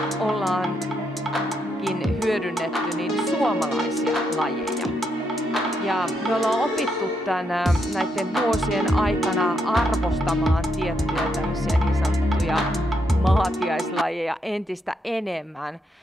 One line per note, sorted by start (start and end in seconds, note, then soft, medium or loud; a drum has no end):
0.00 2.02 C#3 medium
0.00 2.02 G#3 medium
0.00 1.69 C#4 medium
0.00 0.64 D#4 loud
0.00 2.02 F4 medium
0.00 2.04 A#4 medium
0.00 low woodblock medium
0.11 0.28 F4 loud
0.11 closed hi-hat medium
0.29 0.45 D#5 medium
0.29 low woodblock medium
0.46 0.62 F4 medium
0.46 closed hi-hat medium
0.64 0.80 D#4 medium
0.64 low woodblock medium
0.81 0.97 D#4 loud
0.81 closed hi-hat medium
0.91 low woodblock medium
0.99 1.16 D#5 loud
1.16 1.32 D#4 medium
1.16 closed hi-hat medium
1.26 low woodblock medium
1.34 1.51 D#5 medium
1.34 clap loud
1.51 1.68 D#4 loud
1.51 closed hi-hat medium
1.51 low woodblock soft
1.69 1.85 C#4 medium
1.86 2.02 D#4 loud
1.86 closed hi-hat medium
1.86 low woodblock medium
2.04 4.82 D#3 medium
2.04 7.62 A#3 medium
2.04 7.62 F#4 medium
2.04 2.20 A#4 medium
2.04 kick loud
2.04 riser medium
2.22 2.39 F#4 loud
2.22 closed hi-hat medium
2.22 low woodblock soft
2.39 2.55 D#5 medium
2.57 2.73 F4 medium
2.57 closed hi-hat medium
2.57 low woodblock medium
2.74 2.90 D#4 medium
2.74 clap loud
2.84 low woodblock medium
2.92 3.08 D#4 loud
2.92 closed hi-hat medium
3.09 3.27 G#4 loud
3.09 3.26 D#5 loud
3.19 low woodblock medium
3.27 3.43 D#4 medium
3.27 3.70 C#5 medium
3.27 closed hi-hat medium
3.45 3.62 D#5 medium
3.45 low woodblock medium
3.62 3.79 D#4 loud
3.62 closed hi-hat medium
3.71 3.77 A#4 medium
3.79 3.96 C#4 medium
3.79 3.86 A#4 medium
3.79 low woodblock medium
3.97 4.13 D#4 loud
3.97 closed hi-hat medium
4.06 4.12 A#4 medium
4.06 low woodblock medium
4.15 4.21 A#4 medium
4.15 4.31 A#4 medium
4.15 clap loud
4.32 4.49 F#4 loud
4.32 closed hi-hat medium
4.41 low woodblock medium
4.50 4.66 D#5 medium
4.67 4.84 F4 medium
4.67 closed hi-hat medium
4.67 low woodblock medium
4.72 closed hi-hat soft
4.77 closed hi-hat soft
4.81 7.63 C#3 medium
4.81 closed hi-hat soft
4.85 5.01 D#4 medium
4.85 kick loud
5.03 5.19 D#4 loud
5.03 closed hi-hat medium
5.03 low woodblock medium
5.20 5.37 D#5 loud
5.30 low woodblock medium
5.38 5.54 D#4 medium
5.38 closed hi-hat medium
5.55 5.72 D#5 medium
5.55 clap loud
5.65 low woodblock medium
5.73 5.89 D#4 loud
5.73 closed hi-hat medium
5.90 6.06 C#4 medium
5.90 low woodblock medium
6.08 6.24 D#4 loud
6.08 closed hi-hat medium
6.25 6.41 A#4 medium
6.25 low woodblock medium
6.43 6.60 F#4 loud
6.43 closed hi-hat medium
6.52 closed hi-hat soft
6.60 6.76 D#5 medium
6.78 6.94 F4 medium
6.78 closed hi-hat medium
6.87 low woodblock medium
7.65 7.75 D#1 loud
7.65 10.44 D#3 medium
7.65 10.44 A#3 medium
7.65 7.82 D#4 medium
7.65 10.44 F#4 medium
7.65 kick loud
7.65 crash loud
7.75 low woodblock medium
7.83 7.99 D#4 loud
7.83 closed hi-hat medium
7.93 closed hi-hat soft
8.01 8.18 D#5 loud
8.01 low woodblock medium
8.18 8.34 D#4 medium
8.18 closed hi-hat medium
8.18 low woodblock medium
8.36 8.53 D#5 medium
8.36 clap loud
8.36 low woodblock medium
8.53 8.70 F#1 medium
8.53 8.70 D#4 loud
8.53 closed hi-hat medium
8.63 low woodblock medium
8.71 8.87 C#4 medium
8.71 8.92 G#4 loud
8.80 low woodblock medium
8.88 9.04 D#4 loud
8.88 kick medium
8.88 closed hi-hat medium
8.98 low woodblock medium
9.06 9.15 D#1 loud
9.06 9.22 A#4 medium
9.23 9.40 F#4 loud
9.23 9.45 F#4 medium
9.23 closed hi-hat medium
9.23 low woodblock medium
9.33 closed hi-hat soft
9.40 9.57 D#5 medium
9.40 low woodblock medium
9.58 9.74 F4 medium
9.58 closed hi-hat medium
9.58 low woodblock medium
9.76 10.10 A#1 medium
9.76 9.92 D#4 medium
9.76 clap loud
9.86 low woodblock medium
9.93 10.10 D#4 loud
9.93 closed hi-hat medium
10.03 low woodblock medium
10.11 10.45 F#1 medium
10.11 10.28 D#5 loud
10.21 low woodblock medium
10.28 10.50 D#4 medium
10.28 10.45 D#4 medium
10.28 closed hi-hat medium
10.46 10.98 C#1 medium
10.46 13.25 C#3 medium
10.46 13.25 G#3 medium
10.46 13.25 F4 medium
10.46 10.63 D#5 medium
10.46 kick loud
10.46 low woodblock medium
10.64 10.81 D#4 loud
10.64 closed hi-hat medium
10.64 low woodblock soft
10.74 closed hi-hat soft
10.81 10.97 C#4 medium
10.81 low woodblock medium
10.99 11.36 G#1 medium
10.99 11.15 D#4 loud
10.99 closed hi-hat medium
11.09 low woodblock medium
11.16 11.33 A#4 medium
11.16 clap loud
11.26 low woodblock medium
11.34 11.71 F1 medium
11.34 11.51 F4 loud
11.34 closed hi-hat medium
11.44 low woodblock medium
11.52 11.68 D#5 medium
11.69 12.38 C#2 medium
11.69 11.85 F4 medium
11.69 kick medium
11.69 closed hi-hat medium
11.69 low woodblock soft
11.76 low woodblock soft
11.81 low woodblock medium
11.87 12.03 D#4 medium
11.87 low woodblock soft
12.04 12.20 D#4 loud
12.04 closed hi-hat medium
12.04 low woodblock medium
12.14 closed hi-hat soft
12.22 12.39 D#5 loud
12.32 low woodblock medium
12.39 12.76 G#1 medium
12.39 12.55 D#4 medium
12.39 closed hi-hat medium
12.49 low woodblock medium
12.57 12.74 D#5 medium
12.57 clap loud
12.66 low woodblock medium
12.74 13.09 A#1 medium
12.74 12.85 F4 loud
12.74 closed hi-hat medium
12.92 13.09 C#4 medium
12.92 low woodblock medium
13.09 13.26 C#2 medium
13.09 13.25 A#3 medium
13.09 closed hi-hat medium
13.09 low woodblock medium
13.27 13.36 D#1 loud
13.27 14.01 D#3 medium
13.27 14.01 A#3 medium
13.27 14.01 F#4 medium
13.27 13.43 A#4 medium
13.27 kick loud
13.37 low woodblock medium
13.44 13.61 F#4 loud
13.44 closed hi-hat medium
13.54 closed hi-hat soft
13.62 13.78 D#5 medium
13.62 low woodblock medium
13.79 13.95 F4 medium
13.79 closed hi-hat medium
13.79 low woodblock medium
13.97 14.01 D#4 medium
13.97 clap loud
13.97 low woodblock medium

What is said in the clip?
ollaan hyödynnetty niin suomalaisia lajeja. Ja me ollaan opittu tämän, näiden vuosien aikana arvostamaan tiettyjä tämmöisiä niin sanottuja maatiaislajeja entistä enemmän,